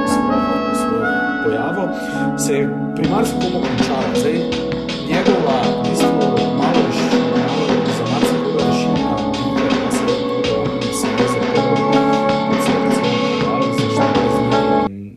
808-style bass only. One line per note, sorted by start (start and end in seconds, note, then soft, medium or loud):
0.08 2.30 C#2 medium
3.04 4.32 C#2 medium
4.51 6.60 B1 medium
6.58 6.90 C#2 loud
8.60 8.93 G#1 medium
8.96 10.24 C#2 loud
10.45 12.52 B1 loud
12.50 12.82 C#2 loud
13.78 14.11 A2 medium
14.15 14.86 C#2 loud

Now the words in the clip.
svojo, svojo pojavo, se je pri marsikomu končala. Zdaj, njegova, v bistvu, malo, reš, malo za marsikoga rešilna bilka je bila seveda to, da on se ni zaprl kot se je recimo Kobal za 14 dni in